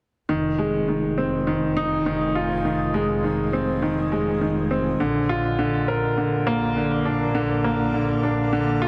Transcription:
0.29 double bass section F1, upright piano D#3, ambient pad F4
0.35 ambient pad C5 D#5
0.51 ambient pad G#5
0.58 upright piano G#3
0.88 upright piano D#3
1.18 upright piano C4
1.47 upright piano D#3
1.77 upright piano D#4
2.06 upright piano D#3
2.35 upright piano F4
2.65 upright piano D#3
2.94 upright piano G#3
3.24 upright piano D#3
3.53 upright piano C4
3.82 upright piano D#3
4.12 upright piano G#3
4.41 upright piano D#3
4.71 upright piano C4
5.00 double bass section A#1, upright piano D3, ambient pad A#3
5.07 ambient pad A#4
5.19 ambient pad D5
5.29 upright piano F4
5.44 ambient pad F5
5.59 upright piano D3
5.88 upright piano A#4
6.18 upright piano D3
6.47 upright piano A#3
6.76 upright piano D3
7.05 upright piano D4
7.35 upright piano D3
7.64 upright piano A#3
7.94 upright piano D3
8.23 upright piano D4
8.53 upright piano D3
8.82 upright piano F4

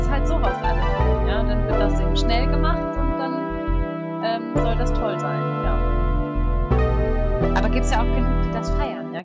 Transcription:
Already playing: sub bass E1, synth keys D3 D4 F4 B4 E5, brass ensemble D3 A3 B3 F4 E5
0.46 synth keys B4 G5
0.64 sub bass E1, synth keys A5
0.82 synth keys D5 B5
0.99 sub bass B1, synth keys B2 B3 G4 A4 D#5, brass ensemble D#4
1.17 sub bass A1
1.35 sub bass D#1
1.70 sub bass E1, synth keys E3 D4 F4 B4 E5, brass ensemble G3 D4 E4
1.78 synth keys G4
2.78 sub bass E1
2.96 sub bass E1
3.50 sub bass F1
3.68 sub bass F1
4.55 sub bass D1, synth keys D3 D4 F4 B4 E5, brass ensemble D3 A3 B3 F4 E5
5.64 sub bass E1
6.35 sub bass E1
6.70 sub bass B1, synth keys B2 B3 G4 A4 C#5, brass ensemble A3 D#4
6.79 synth keys D#5
6.88 sub bass A1
7.06 sub bass D#1
7.41 sub bass E1, synth keys E3 B3 G4 D5 E5, brass ensemble G3 D4 E4
8.49 sub bass E1
8.67 sub bass E1

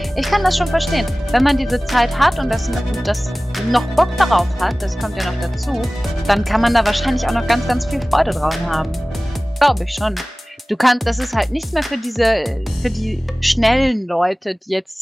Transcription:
Already playing: analog synth bass E1, supersaw synth E3 E4 D5 F#5 G5, kalimba D5, digital synth lead G6
0.04 synth arpeggio sound D4, kick, open hi-hat
0.25 synth arpeggio sound E4, kalimba D5, clap, closed hi-hat
0.46 synth arpeggio sound E4, closed hi-hat
0.57 synth arpeggio sound G4, kalimba E5
0.66 synth arpeggio sound D4, closed hi-hat
0.78 kalimba D5
0.87 analog synth bass E1, supersaw synth E3 E4 D5 F#5 G5, synth arpeggio sound E4, digital synth lead G6, closed hi-hat
0.99 kalimba D5
1.08 analog synth bass E1, supersaw synth E3 D5 F#5 G5, synth arpeggio sound E4, digital synth lead G6, kick, closed hi-hat
1.19 synth arpeggio sound G4, kalimba D5
1.28 synth arpeggio sound D4, closed hi-hat
1.40 kick
1.49 synth arpeggio sound E4, kalimba D5, closed hi-hat
1.70 synth arpeggio sound E4, kick, open hi-hat
1.81 synth arpeggio sound G4, kalimba E5
1.91 synth arpeggio sound D4, clap, closed hi-hat
2.02 kalimba E5
2.11 synth arpeggio sound E4, closed hi-hat
2.23 kick
2.32 synth arpeggio sound E4, kalimba E5, closed hi-hat
2.43 synth arpeggio sound G4
2.52 analog synth bass E1, supersaw synth E3 E4 D5 F#5 G5, synth arpeggio sound D4, digital synth lead G6, kick, closed hi-hat
2.73 analog synth bass B1, supersaw synth B3 B4 D#5 F#5 A5, synth arpeggio sound F#4, kalimba D#5, digital synth lead A6, kick, closed hi-hat
2.94 synth arpeggio sound F#4, closed hi-hat
3.05 synth arpeggio sound B4, kick
3.15 synth arpeggio sound D#4, closed hi-hat
3.26 kalimba D#5
3.35 synth arpeggio sound F#4, kick, open hi-hat
3.56 synth arpeggio sound F#4, kalimba D#5, clap, closed hi-hat
3.67 synth arpeggio sound B4
3.77 synth arpeggio sound D#4, closed hi-hat
3.88 kalimba E5
3.97 synth arpeggio sound F#4, closed hi-hat
4.09 kalimba D#5
4.18 analog synth bass B1, supersaw synth B3 B4 D#5 F#5 A5, synth arpeggio sound F#4, digital synth lead A6, closed hi-hat
4.30 synth arpeggio sound B4, kalimba D#5
4.39 analog synth bass B1, supersaw synth B3 B4 D#5 F#5 A5, synth arpeggio sound D#4, digital synth lead A6, kick, closed hi-hat
4.50 kalimba D#5
4.59 synth arpeggio sound F#4, closed hi-hat
4.71 kick
4.80 synth arpeggio sound F#4, kalimba D#5, closed hi-hat
4.92 synth arpeggio sound B4
5.01 synth arpeggio sound D#4, kick, open hi-hat
5.12 kalimba E5
5.22 synth arpeggio sound F#4, clap, closed hi-hat
5.33 kalimba D#5
5.42 closed hi-hat
5.54 synth arpeggio sound A4, kick
5.63 kalimba F#5, synth arpeggio sound A5, closed hi-hat
5.74 synth arpeggio sound D#4
5.84 analog synth bass B1, supersaw synth B3 B4 D#5 F#5 B5, synth arpeggio sound F#4, digital synth lead B6, kick, closed hi-hat
5.95 synth arpeggio sound A5
6.04 analog synth bass E1, supersaw synth E3 E4 D5 F#5 G5, synth arpeggio sound E4, kalimba D5, digital synth lead G6, kick, closed hi-hat
6.16 synth arpeggio sound G4
6.25 synth arpeggio sound D4, closed hi-hat
6.36 kick
6.46 synth arpeggio sound E4, closed hi-hat
6.57 kalimba D5
6.66 synth arpeggio sound E4, kick, open hi-hat
6.78 synth arpeggio sound G4
6.87 synth arpeggio sound D4, kalimba D5, clap, closed hi-hat
7.08 synth arpeggio sound E4, closed hi-hat
7.19 kalimba E5
7.28 synth arpeggio sound E4, closed hi-hat
7.40 synth arpeggio sound G4, kalimba D5
7.49 analog synth bass E1, supersaw synth E3 E4 D5 F#5 G5, synth arpeggio sound D4, digital synth lead G6, closed hi-hat
7.60 kalimba D5
7.70 analog synth bass E1, supersaw synth E3 E4 D5 F#5 G5, kick, closed hi-hat
7.81 kalimba D5
7.91 closed hi-hat
8.02 kick
8.11 kalimba D5, closed hi-hat
8.32 kick, open hi-hat
8.43 kalimba E5
8.53 clap, closed hi-hat
8.64 kalimba E5
8.73 closed hi-hat
8.85 kick
8.94 kalimba E5, closed hi-hat
9.15 analog synth bass E1, supersaw synth E3 E4 D5 F#5 G5, kick, closed hi-hat
9.35 kick, closed hi-hat
9.56 closed hi-hat
9.67 kick
9.77 closed hi-hat
9.97 kick, open hi-hat
10.18 clap, closed hi-hat
10.39 closed hi-hat
10.59 closed hi-hat
10.80 closed hi-hat
11.01 kick, closed hi-hat
11.22 clap, closed hi-hat
11.33 kick
11.42 closed hi-hat
11.63 kick, open hi-hat
11.84 clap, closed hi-hat
12.04 closed hi-hat
12.16 kick
12.25 closed hi-hat
12.46 kick, closed hi-hat
12.66 analog synth bass E1, kick, crash
13.28 cross-stick

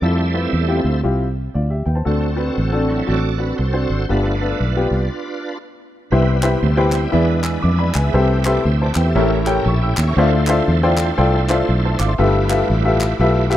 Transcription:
0.02 fingered electric bass F2, tonewheel organ G3 A3 E4 A4 C5 E5, grand piano C4 E4 F4 A4
0.34 grand piano C4 E4 F4 B4
0.53 fingered electric bass E2
0.68 grand piano C4 E4 F4 G4
0.84 fingered electric bass D2
1.03 fingered electric bass C2, grand piano C4 E4 F4 G4
1.54 fingered electric bass D2, grand piano F4 D5
1.70 grand piano G4 E5
1.86 fingered electric bass D#2, grand piano B4 G5
1.95 grand piano C5 A5
2.05 fingered electric bass D2, grand piano D3 C4 D4 F#4 A4, tonewheel organ C4 F#4 A4
2.36 grand piano C4 D4 F#4 B4
2.58 fingered electric bass A1
2.72 grand piano C4 D4 F#4 A4
2.88 tonewheel organ F#3 C4 E4
3.06 fingered electric bass A1, grand piano C4 D4 F#4 A4, tonewheel organ F#4 A4 D5
3.38 grand piano C4 D4 F#4 B4, tonewheel organ B4
3.57 fingered electric bass C2, tonewheel organ F#4 A4 C5
3.73 grand piano C4 D4 F#4 C5
3.90 fingered electric bass G#1
4.09 fingered electric bass G1, grand piano G2 B3 D4 F4 G4, tonewheel organ A3 B3 D4 F4 B4
4.41 grand piano B3 D4 F4 A4
4.60 fingered electric bass B1
4.77 grand piano B3 D4 F4 G4
4.91 fingered electric bass C2
6.11 fingered electric bass C2, grand piano C3 E4 G4 B4 C5 E5, tonewheel organ G3 B3 C4 E4 B4
6.43 grand piano E4 G4 B4 C5 E5, clap
6.63 fingered electric bass D2, tonewheel organ A4 C5
6.77 grand piano E4 G4 B4 C5 G5, tonewheel organ B4 D5
6.92 tonewheel organ C5 E5, clap
7.02 tonewheel organ E5 G5
7.12 fingered electric bass E2, grand piano E3 E4 G#4 B4 D5 E5, tonewheel organ G#3 B3 D4 E4 B4
7.43 grand piano G#5 E6, clap
7.62 fingered electric bass F2, tonewheel organ E5, grand piano D6
7.76 grand piano D5 B5, tonewheel organ E5 G#5
7.94 fingered electric bass C#2, grand piano B4 G#5, clap
8.02 grand piano G#4 E5, tonewheel organ E5
8.12 fingered electric bass C2, grand piano C3 G4 A4 B4 C5 E5, tonewheel organ A3 C4 E4 G4 B4
8.45 grand piano G4 A4 B4 C5 E5, tonewheel organ A4 C5, clap
8.54 tonewheel organ B4 D5
8.65 fingered electric bass D2, tonewheel organ C5 E5
8.82 tonewheel organ B4 D5, grand piano C5 A5
8.95 fingered electric bass E2, grand piano B4 G5, tonewheel organ C5 E5, clap
9.05 grand piano G4 E5, tonewheel organ A4 C5
9.14 fingered electric bass A1, grand piano A2 G4 A4 A#4 C#5 E5, tonewheel organ A3 C#4 E4 G4 A#4
9.46 grand piano G4 A4 A#4 C#5 G5, tonewheel organ G5, clap
9.55 tonewheel organ G5 A#5
9.65 fingered electric bass A#1, tonewheel organ E5 A5, grand piano E5 C#6
9.81 tonewheel organ E5 G5, grand piano G5 E6
9.96 fingered electric bass D#2, tonewheel organ C#5 E5, clap
10.07 tonewheel organ A#4 C#5, grand piano E5 C#6
10.14 fingered electric bass D2, tonewheel organ A3 D4 E4 F4 C5, grand piano F4 A4 C5 D5 E5
10.18 grand piano D3
10.47 grand piano F4 A4 C5 D5 E5, clap
10.68 fingered electric bass E2
10.83 grand piano F4 A4 C5 D5 G5
10.97 clap
11.18 fingered electric bass C2, grand piano F4 A4 C5 D5 G5
11.49 grand piano F4 A4 C5 D5 E5, clap
11.69 fingered electric bass B1
11.85 grand piano C5 A5
11.99 fingered electric bass G#1, grand piano F5 D6, clap
12.09 grand piano E5 C6
12.18 fingered electric bass G1, grand piano G2 F4 G4 A4 B4 E5, tonewheel organ A3 E4 F4 G4 B4
12.49 grand piano F4 G4 A4 B4 E5, clap
12.70 fingered electric bass A1
12.85 grand piano F4 G4 A4 B4 E5
13.01 clap
13.19 fingered electric bass B1, grand piano F4 G4 A4 B4 E5
13.50 grand piano F4 G4 A4 B4 E5, clap

